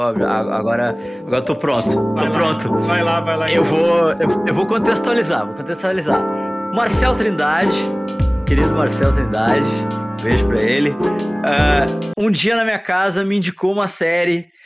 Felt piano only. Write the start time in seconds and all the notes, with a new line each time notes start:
0.16 G3 B3 C4
0.20 D4 A4
0.88 A4
1.02 B4
1.32 C5
1.45 D5
1.73 E5
1.84 A2 G3 A3 C4
1.89 D4 G4
1.96 A4
2.68 A2 G3 A3 C4
2.72 D4 A4
3.54 G3 B3 D4
3.58 F4 G#4
4.23 G3 G#3 D4
4.28 B3 F4 G#4
4.80 G3 C4 D4
4.84 E4 A4
6.08 G3 C4 D4
6.12 E4 A4
6.90 G3 B3 C4
6.94 D4 A4
7.61 G3 B3 C4
7.66 D4 A4
8.58 A2 G3 A3 C4
8.62 D4 A4
9.45 A2 G3 A3 C4
9.49 D4 A4
10.29 F3 G#3 B3
10.34 D4 G4
11.00 F3 G#3 B3 D4
11.05 G#4
11.57 E3 A3 C4
11.61 D4 F#4
11.69 G4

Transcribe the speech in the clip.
Agora, agora eu tô pronto. Vai Tô lá. pronto. Vai lá, vai lá. Eu então. vou, eu, eu vou contextualizar, vou contextualizar. Marcel Trindade, querido Marcel Trindade, beijo pra ele. Ah, um dia na minha casa me indicou uma série